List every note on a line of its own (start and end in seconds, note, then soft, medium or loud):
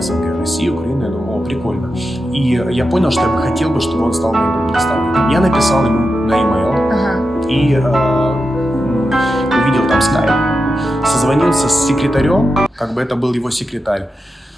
0.00 0.11 A2 soft
0.00 0.11 F#3 soft
0.00 0.11 C4 soft
0.00 0.11 C5 medium
0.00 0.10 D5 medium
0.00 0.11 E5 medium
0.09 2.74 E2 soft
0.09 1.91 G#4 medium
0.39 0.88 D#4 soft
0.70 1.18 B3 soft
1.01 1.49 F#3 soft
1.33 1.80 B3 soft
1.63 2.10 B2 soft
1.93 2.39 F#3 soft
2.22 2.67 B3 soft
2.51 2.77 F#3 soft
2.78 5.11 E2 soft
3.00 3.29 E3 soft
3.16 3.48 E4 soft
3.16 4.31 C#5 soft
3.16 4.31 F#5 medium
3.16 4.31 A5 medium
3.16 4.33 C#6 medium
3.39 3.57 D#4 soft
3.56 3.87 E4 soft
3.75 4.06 G#4 soft
3.94 4.26 B3 soft
4.13 4.46 G#4 soft
4.33 4.66 B3 soft
4.33 4.72 E5 medium
4.33 4.72 A5 medium
4.33 4.72 C#6 medium
4.33 4.74 E6 medium
4.56 4.87 G#4 soft
4.74 5.07 B3 soft
4.74 5.12 F#5 medium
4.74 5.12 B5 medium
4.74 5.12 D#6 medium
4.74 5.14 F#6 medium
4.95 5.15 E4 soft
5.14 7.51 D2 soft
5.14 5.52 E5 medium
5.14 5.52 A5 medium
5.14 5.52 C#6 medium
5.14 5.54 E6 medium
5.34 5.66 F#3 soft
5.53 5.86 E4 soft
5.53 6.30 D5 medium
5.53 6.30 G#5 medium
5.53 6.30 B5 medium
5.53 6.34 D6 medium
5.73 5.94 D4 soft
5.94 6.26 E4 soft
6.13 6.45 A4 soft
6.32 6.65 B3 soft
6.32 6.70 C#5 soft
6.32 6.70 F#5 soft
6.32 6.70 A5 soft
6.32 6.73 C#6 medium
6.52 6.85 A4 soft
6.72 7.06 B3 soft
6.72 7.50 B4 soft
6.72 7.50 E5 soft
6.72 7.50 G#5 soft
6.72 7.53 B5 medium
6.93 7.26 A4 soft
7.16 7.47 B3 soft
7.35 7.54 E4 soft
7.55 9.90 C2 soft
7.75 8.06 G3 soft
7.93 8.26 E4 soft
7.93 9.11 E5 medium
7.93 9.11 A5 medium
7.93 9.11 C6 medium
7.93 9.11 E6 medium
8.14 8.34 D4 soft
8.33 8.66 E4 soft
8.54 8.87 B4 soft
8.74 9.06 C4 soft
8.92 9.26 B4 soft
9.12 9.45 C4 soft
9.12 9.51 G5 medium
9.12 9.51 C6 medium
9.12 9.50 E6 medium
9.12 9.53 G6 medium
9.33 9.66 B4 soft
9.51 9.84 C4 soft
9.51 9.89 A5 medium
9.51 9.89 D6 medium
9.51 9.89 F#6 medium
9.51 9.92 A6 medium
9.72 9.92 E4 soft
9.91 12.12 A1 soft
9.91 10.27 G#5 medium
9.91 10.27 C#6 medium
9.91 10.27 E6 medium
9.91 10.29 G#6 medium
10.11 10.41 D#3 soft
10.28 10.59 D#4 soft
10.28 10.99 F#5 medium
10.28 10.99 B5 medium
10.28 10.99 D#6 medium
10.28 11.02 F#6 medium
10.47 10.66 C#4 soft
10.67 10.96 D#4 soft
10.84 11.15 A4 soft
11.03 11.35 C#4 soft
11.03 11.39 E5 medium
11.03 11.39 A5 medium
11.03 11.39 C#6 medium
11.03 11.42 E6 medium
11.21 11.53 A4 soft
11.41 11.72 C#4 soft
11.41 12.13 D#5 soft
11.41 12.13 G#5 medium
11.41 12.13 B5 medium
11.41 12.16 D#6 medium
11.60 11.90 A4 soft
11.80 12.09 C#4 soft
11.96 12.16 D#4 soft
12.17 12.66 G1 medium
12.36 12.66 D3 soft
12.56 12.66 F#4 soft
12.56 12.66 D5 medium
12.56 12.66 G5 medium
12.56 12.66 B5 medium
12.56 12.66 D6 medium